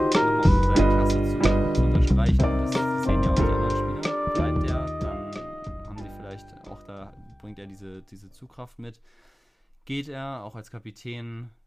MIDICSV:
0, 0, Header, 1, 6, 480
1, 0, Start_track
1, 0, Tempo, 652174
1, 565, Time_signature, 4, 2, 24, 8
1, 8074, End_track
2, 0, Start_track
2, 0, Title_t, "Muted trumpet"
2, 0, Program_c, 0, 59
2, 0, Note_on_c, 0, 72, 74
2, 80, Note_off_c, 0, 72, 0
2, 109, Note_on_c, 0, 70, 80
2, 353, Note_on_c, 0, 71, 74
2, 364, Note_off_c, 0, 70, 0
2, 819, Note_off_c, 0, 71, 0
2, 2028, Note_on_c, 0, 70, 70
2, 2241, Note_off_c, 0, 70, 0
2, 2260, Note_on_c, 0, 72, 78
2, 2943, Note_off_c, 0, 72, 0
2, 2985, Note_on_c, 0, 74, 80
2, 3427, Note_off_c, 0, 74, 0
2, 3427, Note_on_c, 0, 74, 58
2, 3464, Note_on_c, 0, 75, 81
2, 3475, Note_off_c, 0, 74, 0
2, 3935, Note_off_c, 0, 75, 0
2, 3944, Note_on_c, 0, 75, 80
2, 4347, Note_off_c, 0, 75, 0
2, 4382, Note_on_c, 0, 81, 66
2, 4419, Note_on_c, 0, 79, 90
2, 4430, Note_off_c, 0, 81, 0
2, 4892, Note_off_c, 0, 79, 0
2, 4897, Note_on_c, 0, 75, 76
2, 5141, Note_on_c, 0, 79, 84
2, 5152, Note_off_c, 0, 75, 0
2, 6093, Note_off_c, 0, 79, 0
2, 8074, End_track
3, 0, Start_track
3, 0, Title_t, "Grand piano"
3, 0, Program_c, 1, 0
3, 0, Control_c, 1, 64, 127
3, 0, Note_on_c, 1, 51, 61
3, 0, Note_on_c, 1, 63, 61
3, 0, Note_on_c, 1, 65, 55
3, 0, Note_on_c, 1, 66, 48
3, 0, Note_on_c, 1, 67, 60
3, 0, Note_on_c, 1, 75, 70
3, 504, Note_off_c, 1, 51, 0
3, 510, Note_off_c, 1, 63, 0
3, 512, Note_off_c, 1, 65, 0
3, 522, Note_off_c, 1, 75, 0
3, 542, Note_off_c, 1, 67, 0
3, 551, Note_on_c, 1, 55, 76
3, 560, Note_on_c, 1, 50, 74
3, 567, Note_on_c, 1, 65, 76
3, 575, Note_off_c, 1, 66, 0
3, 575, Control_c, 1, 64, 0
3, 575, Note_on_c, 1, 71, 72
3, 584, Note_on_c, 1, 75, 90
3, 701, Control_c, 1, 64, 127
3, 1023, Note_off_c, 1, 55, 0
3, 1034, Note_off_c, 1, 50, 0
3, 1034, Note_on_c, 1, 55, 77
3, 1042, Note_off_c, 1, 65, 0
3, 1045, Note_on_c, 1, 50, 73
3, 1050, Note_off_c, 1, 71, 0
3, 1053, Note_on_c, 1, 65, 73
3, 1054, Note_off_c, 1, 75, 0
3, 1054, Control_c, 1, 64, 0
3, 1062, Note_on_c, 1, 71, 76
3, 1069, Note_on_c, 1, 75, 92
3, 1192, Control_c, 1, 64, 127
3, 1483, Note_off_c, 1, 55, 0
3, 1488, Note_off_c, 1, 50, 0
3, 1492, Note_off_c, 1, 65, 0
3, 1497, Note_off_c, 1, 71, 0
3, 1500, Note_off_c, 1, 75, 0
3, 1533, Control_c, 1, 64, 0
3, 1657, Control_c, 1, 64, 127
3, 1758, Note_on_c, 1, 48, 77
3, 1764, Note_on_c, 1, 60, 66
3, 1775, Note_on_c, 1, 63, 69
3, 1785, Note_on_c, 1, 70, 65
3, 1793, Note_on_c, 1, 74, 83
3, 2205, Note_off_c, 1, 48, 0
3, 2208, Note_off_c, 1, 60, 0
3, 2213, Note_off_c, 1, 63, 0
3, 2218, Note_off_c, 1, 70, 0
3, 2222, Note_off_c, 1, 74, 0
3, 2238, Note_on_c, 1, 48, 55
3, 2248, Note_on_c, 1, 60, 49
3, 2255, Note_on_c, 1, 63, 50
3, 2265, Note_on_c, 1, 70, 51
3, 2273, Note_on_c, 1, 74, 61
3, 2463, Note_off_c, 1, 48, 0
3, 2468, Note_off_c, 1, 60, 0
3, 2472, Note_off_c, 1, 63, 0
3, 2477, Note_off_c, 1, 70, 0
3, 2477, Note_on_c, 1, 55, 77
3, 2481, Note_off_c, 1, 74, 0
3, 2484, Note_on_c, 1, 62, 68
3, 2493, Control_c, 1, 64, 0
3, 2493, Note_on_c, 1, 65, 68
3, 2502, Note_on_c, 1, 69, 72
3, 2513, Note_on_c, 1, 70, 89
3, 2639, Control_c, 1, 64, 127
3, 3200, Note_on_c, 1, 51, 65
3, 3201, Note_off_c, 1, 55, 0
3, 3205, Note_off_c, 1, 62, 0
3, 3208, Note_on_c, 1, 63, 60
3, 3209, Note_off_c, 1, 65, 0
3, 3213, Note_off_c, 1, 69, 0
3, 3215, Control_c, 1, 64, 0
3, 3219, Note_off_c, 1, 70, 0
3, 3220, Note_on_c, 1, 65, 64
3, 3227, Note_on_c, 1, 66, 48
3, 3236, Note_on_c, 1, 74, 73
3, 3276, Note_off_c, 1, 66, 0
3, 3277, Note_on_c, 1, 67, 59
3, 3350, Control_c, 1, 64, 127
3, 3646, Note_off_c, 1, 51, 0
3, 3650, Note_off_c, 1, 63, 0
3, 3656, Note_off_c, 1, 65, 0
3, 3664, Note_off_c, 1, 74, 0
3, 3676, Note_on_c, 1, 51, 61
3, 3684, Note_off_c, 1, 67, 0
3, 3688, Note_on_c, 1, 63, 53
3, 3697, Note_on_c, 1, 65, 56
3, 3704, Note_on_c, 1, 67, 53
3, 3714, Note_on_c, 1, 76, 53
3, 3760, Note_off_c, 1, 76, 0
3, 3761, Note_on_c, 1, 77, 63
3, 4345, Note_off_c, 1, 51, 0
3, 4351, Note_off_c, 1, 63, 0
3, 4356, Note_off_c, 1, 65, 0
3, 4359, Note_off_c, 1, 67, 0
3, 4388, Note_off_c, 1, 77, 0
3, 4397, Note_on_c, 1, 55, 77
3, 4403, Note_on_c, 1, 50, 64
3, 4412, Note_on_c, 1, 65, 66
3, 4414, Control_c, 1, 64, 0
3, 4423, Note_on_c, 1, 71, 69
3, 4432, Note_on_c, 1, 75, 80
3, 4556, Control_c, 1, 64, 127
3, 4871, Note_off_c, 1, 55, 0
3, 4880, Note_off_c, 1, 50, 0
3, 4882, Note_on_c, 1, 55, 64
3, 4888, Note_off_c, 1, 65, 0
3, 4891, Note_on_c, 1, 50, 56
3, 4893, Control_c, 1, 64, 0
3, 4894, Note_off_c, 1, 71, 0
3, 4898, Note_off_c, 1, 75, 0
3, 4900, Note_on_c, 1, 65, 57
3, 4907, Note_on_c, 1, 71, 60
3, 4917, Note_on_c, 1, 75, 67
3, 5009, Control_c, 1, 64, 127
3, 5327, Note_off_c, 1, 55, 0
3, 5331, Note_off_c, 1, 50, 0
3, 5336, Note_off_c, 1, 65, 0
3, 5339, Note_off_c, 1, 71, 0
3, 5344, Note_off_c, 1, 75, 0
3, 5375, Control_c, 1, 64, 0
3, 5502, Control_c, 1, 64, 127
3, 5599, Note_on_c, 1, 48, 58
3, 5608, Note_on_c, 1, 60, 53
3, 5617, Note_on_c, 1, 63, 50
3, 5624, Note_on_c, 1, 70, 53
3, 5634, Note_on_c, 1, 74, 65
3, 6045, Note_off_c, 1, 48, 0
3, 6050, Note_off_c, 1, 60, 0
3, 6054, Note_off_c, 1, 63, 0
3, 6058, Note_off_c, 1, 70, 0
3, 6063, Note_off_c, 1, 74, 0
3, 6080, Note_on_c, 1, 48, 59
3, 6090, Note_on_c, 1, 60, 56
3, 6097, Note_on_c, 1, 63, 55
3, 6107, Note_on_c, 1, 70, 57
3, 6117, Note_on_c, 1, 74, 66
3, 6304, Note_off_c, 1, 48, 0
3, 6309, Note_off_c, 1, 60, 0
3, 6312, Note_off_c, 1, 63, 0
3, 6318, Note_off_c, 1, 70, 0
3, 6322, Note_off_c, 1, 74, 0
3, 6334, Control_c, 1, 64, 0
3, 8074, End_track
4, 0, Start_track
4, 0, Title_t, "Fingered electric bass"
4, 0, Program_c, 2, 33
4, 341, Note_on_c, 2, 30, 74
4, 537, Note_off_c, 2, 30, 0
4, 582, Note_on_c, 2, 31, 90
4, 980, Note_off_c, 2, 31, 0
4, 1063, Note_on_c, 2, 31, 75
4, 1183, Note_off_c, 2, 31, 0
4, 1306, Note_on_c, 2, 35, 73
4, 1499, Note_off_c, 2, 35, 0
4, 1547, Note_on_c, 2, 36, 88
4, 1943, Note_off_c, 2, 36, 0
4, 2268, Note_on_c, 2, 30, 72
4, 2461, Note_off_c, 2, 30, 0
4, 2496, Note_on_c, 2, 31, 83
4, 2896, Note_off_c, 2, 31, 0
4, 3228, Note_on_c, 2, 39, 86
4, 3818, Note_off_c, 2, 39, 0
4, 4179, Note_on_c, 2, 30, 67
4, 4375, Note_off_c, 2, 30, 0
4, 4426, Note_on_c, 2, 31, 98
4, 4822, Note_off_c, 2, 31, 0
4, 4904, Note_on_c, 2, 31, 82
4, 5023, Note_off_c, 2, 31, 0
4, 5150, Note_on_c, 2, 35, 68
4, 5342, Note_off_c, 2, 35, 0
4, 5384, Note_on_c, 2, 36, 78
4, 5781, Note_off_c, 2, 36, 0
4, 6111, Note_on_c, 2, 35, 60
4, 6302, Note_off_c, 2, 35, 0
4, 8074, End_track
5, 0, Start_track
5, 0, Title_t, "Muted fingered electric bass strokes"
5, 1218, Note_on_c, 9, 29, 41
5, 1292, Note_off_c, 9, 29, 0
5, 3142, Note_on_c, 9, 29, 41
5, 3215, Note_off_c, 9, 29, 0
5, 5058, Note_on_c, 9, 29, 39
5, 5131, Note_off_c, 9, 29, 0
5, 8074, End_track
6, 0, Start_track
6, 0, Title_t, "Drums"
6, 86, Note_on_c, 9, 42, 80
6, 108, Note_on_c, 9, 37, 99
6, 159, Note_off_c, 9, 42, 0
6, 182, Note_off_c, 9, 37, 0
6, 314, Note_on_c, 9, 46, 39
6, 331, Note_on_c, 9, 36, 76
6, 388, Note_off_c, 9, 46, 0
6, 405, Note_off_c, 9, 36, 0
6, 464, Note_on_c, 9, 42, 37
6, 537, Note_off_c, 9, 42, 0
6, 561, Note_on_c, 9, 42, 76
6, 634, Note_off_c, 9, 42, 0
6, 808, Note_on_c, 9, 42, 63
6, 882, Note_off_c, 9, 42, 0
6, 1056, Note_on_c, 9, 42, 76
6, 1070, Note_on_c, 9, 37, 96
6, 1130, Note_off_c, 9, 42, 0
6, 1144, Note_off_c, 9, 37, 0
6, 1287, Note_on_c, 9, 42, 58
6, 1360, Note_off_c, 9, 42, 0
6, 1437, Note_on_c, 9, 36, 80
6, 1511, Note_off_c, 9, 36, 0
6, 1526, Note_on_c, 9, 42, 59
6, 1600, Note_off_c, 9, 42, 0
6, 1665, Note_on_c, 9, 42, 37
6, 1682, Note_on_c, 9, 36, 78
6, 1738, Note_off_c, 9, 42, 0
6, 1756, Note_off_c, 9, 36, 0
6, 1764, Note_on_c, 9, 42, 53
6, 1770, Note_on_c, 9, 36, 92
6, 1838, Note_off_c, 9, 42, 0
6, 1843, Note_off_c, 9, 36, 0
6, 2003, Note_on_c, 9, 42, 80
6, 2025, Note_on_c, 9, 37, 94
6, 2076, Note_off_c, 9, 42, 0
6, 2099, Note_off_c, 9, 37, 0
6, 2232, Note_on_c, 9, 42, 48
6, 2305, Note_off_c, 9, 42, 0
6, 2378, Note_on_c, 9, 42, 35
6, 2399, Note_on_c, 9, 36, 68
6, 2452, Note_off_c, 9, 42, 0
6, 2472, Note_off_c, 9, 36, 0
6, 2477, Note_on_c, 9, 42, 74
6, 2486, Note_on_c, 9, 36, 103
6, 2550, Note_off_c, 9, 42, 0
6, 2559, Note_off_c, 9, 36, 0
6, 2723, Note_on_c, 9, 42, 64
6, 2797, Note_off_c, 9, 42, 0
6, 2968, Note_on_c, 9, 42, 70
6, 2982, Note_on_c, 9, 37, 97
6, 3042, Note_off_c, 9, 42, 0
6, 3056, Note_off_c, 9, 37, 0
6, 3204, Note_on_c, 9, 42, 54
6, 3224, Note_on_c, 9, 37, 29
6, 3278, Note_off_c, 9, 42, 0
6, 3298, Note_off_c, 9, 37, 0
6, 3356, Note_on_c, 9, 36, 81
6, 3430, Note_off_c, 9, 36, 0
6, 3445, Note_on_c, 9, 42, 57
6, 3447, Note_on_c, 9, 36, 84
6, 3518, Note_off_c, 9, 42, 0
6, 3520, Note_off_c, 9, 36, 0
6, 3587, Note_on_c, 9, 42, 37
6, 3661, Note_off_c, 9, 42, 0
6, 3686, Note_on_c, 9, 42, 49
6, 3691, Note_on_c, 9, 36, 85
6, 3760, Note_off_c, 9, 42, 0
6, 3764, Note_off_c, 9, 36, 0
6, 3920, Note_on_c, 9, 42, 76
6, 3942, Note_on_c, 9, 37, 90
6, 3994, Note_off_c, 9, 42, 0
6, 4016, Note_off_c, 9, 37, 0
6, 4153, Note_on_c, 9, 42, 51
6, 4171, Note_on_c, 9, 36, 70
6, 4226, Note_off_c, 9, 42, 0
6, 4244, Note_off_c, 9, 36, 0
6, 4304, Note_on_c, 9, 42, 36
6, 4377, Note_off_c, 9, 42, 0
6, 4401, Note_on_c, 9, 42, 74
6, 4474, Note_off_c, 9, 42, 0
6, 4644, Note_on_c, 9, 42, 60
6, 4717, Note_off_c, 9, 42, 0
6, 4890, Note_on_c, 9, 42, 76
6, 4905, Note_on_c, 9, 37, 86
6, 4964, Note_off_c, 9, 42, 0
6, 4978, Note_off_c, 9, 37, 0
6, 5127, Note_on_c, 9, 42, 57
6, 5148, Note_on_c, 9, 37, 29
6, 5201, Note_off_c, 9, 42, 0
6, 5221, Note_off_c, 9, 37, 0
6, 5277, Note_on_c, 9, 36, 73
6, 5351, Note_off_c, 9, 36, 0
6, 5371, Note_on_c, 9, 42, 57
6, 5444, Note_off_c, 9, 42, 0
6, 5509, Note_on_c, 9, 42, 35
6, 5582, Note_off_c, 9, 42, 0
6, 5607, Note_on_c, 9, 42, 46
6, 5681, Note_off_c, 9, 42, 0
6, 5848, Note_on_c, 9, 42, 72
6, 5921, Note_off_c, 9, 42, 0
6, 6078, Note_on_c, 9, 42, 47
6, 6152, Note_off_c, 9, 42, 0
6, 6222, Note_on_c, 9, 42, 33
6, 6256, Note_on_c, 9, 38, 63
6, 6296, Note_off_c, 9, 42, 0
6, 6330, Note_off_c, 9, 38, 0
6, 8074, End_track
0, 0, End_of_file